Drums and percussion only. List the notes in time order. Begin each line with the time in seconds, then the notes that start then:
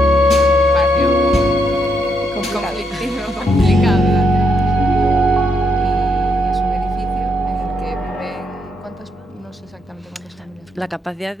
0.30 snare, hi-hat pedal
1.33 brush sweep, snare
2.43 snare, hi-hat pedal
3.59 kick, ride
4.39 cymbal swell